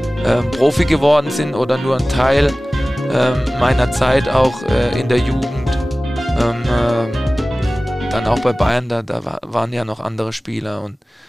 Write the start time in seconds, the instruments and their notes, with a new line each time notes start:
Already playing: tine electric piano A#3 D#4 F4 F#4 C5, analog synth lead C5
0.03 fingered electric bass G#1, muted clean electric guitar stroke, closed hi-hat, muted conga
0.17 clean electric guitar F#3 C4 F4 A#4, snare, high conga
0.28 clean electric guitar F#3 C4 F4 A#4, closed hi-hat, muted conga
0.40 fingered electric bass F#1, muted clean electric guitar stroke, closed hi-hat
0.52 muted clean electric guitar stroke, snare, closed hi-hat, muted conga, high conga
0.66 muted clean electric guitar stroke, closed hi-hat
0.77 fingered electric bass F#2, clean electric guitar F#3 C4 F4 A#4, kick, open hi-hat, muted conga, high conga, low conga
0.90 clean electric guitar F#3 C4 F4 A#4, closed hi-hat
1.02 muted clean electric guitar stroke
1.16 muted clean electric guitar stroke
1.25 clean electric guitar F#3 C4 F4 A#4, tine electric piano A#3 D#4 F4 F#4 C5
1.40 muted clean electric guitar stroke
1.64 muted clean electric guitar stroke
1.75 clean electric guitar F#3 C4 F4 A#4
1.88 muted clean electric guitar stroke
1.99 fingered electric bass C#2, tine electric piano C#4 D#4 F4 G#4 B4, muted clean electric guitar stroke, kick, closed hi-hat, crash
2.06 tine electric piano C#5
2.13 clean electric guitar G#3 C#4 F4 C5, high conga
2.24 clean electric guitar G#3 C#4 F4 C5, analog synth lead C#5, closed hi-hat
2.37 fingered electric bass D#2, muted clean electric guitar stroke, kick, closed hi-hat
2.48 muted clean electric guitar stroke, snare, closed hi-hat, high conga
2.61 muted clean electric guitar stroke
2.72 fingered electric bass C#2, clean electric guitar G#3 C#4 F4 C5, analog synth lead C#5, kick, open hi-hat, high conga, low conga
2.86 clean electric guitar G#3 C#4 F4 C5, closed hi-hat
2.96 fingered electric bass C#3, tine electric piano C#4 D#4 F4 G#4 B4, muted clean electric guitar stroke, closed hi-hat, high conga
3.04 tine electric piano C5
3.11 muted clean electric guitar stroke
3.21 clean electric guitar G#3 C#4 F4 C#5, analog synth lead D#5, closed hi-hat, muted conga
3.35 fingered electric bass C#2, muted clean electric guitar stroke, kick, closed hi-hat
3.46 analog synth lead F5, muted clean electric guitar stroke, snare, closed hi-hat, muted conga
3.59 fingered electric bass F2, clean electric guitar G#3 C#4 F4 C5, snare, low conga
3.70 fingered electric bass A#1, clean electric guitar G#3 C#4 F4 C#5, tine electric piano A#3 C4 F4 G#4 C5, analog synth lead F5, kick, open hi-hat, muted conga
3.76 tine electric piano C#4
3.84 fingered electric bass B1, muted clean electric guitar stroke, closed hi-hat
3.95 fingered electric bass A#1, analog synth lead G#5, muted clean electric guitar stroke, closed hi-hat, muted conga
4.08 clean electric guitar G#3 C#4 F4 C5, high conga
4.20 clean electric guitar G#3 C#4 F4 C5, closed hi-hat, muted conga
4.33 fingered electric bass G#1, muted clean electric guitar stroke, closed hi-hat
4.44 muted clean electric guitar stroke, snare, closed hi-hat, muted conga, high conga
4.58 muted clean electric guitar stroke
4.68 fingered electric bass G#2, clean electric guitar G#3 C#4 F4 C5, kick, open hi-hat, high conga, low conga
4.82 clean electric guitar G#3 C#4 F4 C5, closed hi-hat
4.92 fingered electric bass A#2, tine electric piano A#3 C4 F4 G#4 D#5, closed hi-hat, high conga
4.98 tine electric piano C#4
5.07 muted clean electric guitar stroke
5.17 clean electric guitar G#3 C#4 F4 C5, tine electric piano F5 C6, kick, closed hi-hat, muted conga
5.31 fingered electric bass A#1, muted clean electric guitar stroke, closed hi-hat
5.42 tine electric piano C5 F5, snare, closed hi-hat, muted conga
5.55 fingered electric bass C2, muted clean electric guitar stroke, snare, low conga
5.66 fingered electric bass C#2, clean electric guitar C4 F4 G#4 C5, tine electric piano C#4 D#4 F4 G#4 C5, kick, open hi-hat
5.79 fingered electric bass D2, muted clean electric guitar stroke, closed hi-hat
5.91 fingered electric bass C#2, muted clean electric guitar stroke, closed hi-hat, muted conga
6.04 clean electric guitar C4 F4 G#4 C5, high conga
6.15 clean electric guitar C4 F4 G#4 C5, analog synth lead F5, closed hi-hat, muted conga
6.28 fingered electric bass D#2, muted clean electric guitar stroke, kick, closed hi-hat
6.39 muted clean electric guitar stroke, snare, closed hi-hat, high conga
6.53 muted clean electric guitar stroke
6.64 fingered electric bass C#2, clean electric guitar C4 F4 G#4 C5, analog synth lead C#5, kick, open hi-hat, high conga, low conga
6.78 clean electric guitar C4 F4 G#4 C5, closed hi-hat
6.88 tine electric piano C#4 D#4 F4 G#4 C5, muted clean electric guitar stroke, closed hi-hat, muted conga, high conga
6.95 tine electric piano C#5
7.03 muted clean electric guitar stroke
7.13 fingered electric bass C2, clean electric guitar C4 F4 G#4 D#5, analog synth lead D#5, closed hi-hat
7.27 muted clean electric guitar stroke, kick, closed hi-hat
7.37 fingered electric bass G1, tine electric piano D4 F#4 G4 A4 B4, analog synth lead E5, muted clean electric guitar stroke, snare, closed hi-hat, muted conga
7.51 fingered electric bass B1, clean electric guitar A3 D4 F#4 B4, snare, low conga
7.62 fingered electric bass G#1, clean electric guitar A3 D4 F#4 C#5, analog synth lead F#5, kick, open hi-hat, muted conga
7.75 fingered electric bass G1, muted clean electric guitar stroke, closed hi-hat
7.86 fingered electric bass F#1, tine electric piano C#4 F#4 G#4 A#4, muted clean electric guitar stroke, closed hi-hat
8.00 clean electric guitar G#3 C#4 F4 A#4, snare, high conga
8.12 clean electric guitar G#3 C#4 F4 A#4, closed hi-hat
8.24 fingered electric bass G#1, muted clean electric guitar stroke, closed hi-hat
8.36 muted clean electric guitar stroke, snare, closed hi-hat, muted conga, high conga
8.49 muted clean electric guitar stroke, closed hi-hat
8.60 fingered electric bass F#1, clean electric guitar G#3 C#4 F4 A#4, kick, open hi-hat, muted conga, high conga, low conga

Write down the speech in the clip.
ähm, Profi geworden sind oder nur ein Teil ähm, meiner Zeit auch äh, in der Jugend. Ähm, äh, dann auch bei Bayern, da, da waren ja noch andere Spieler und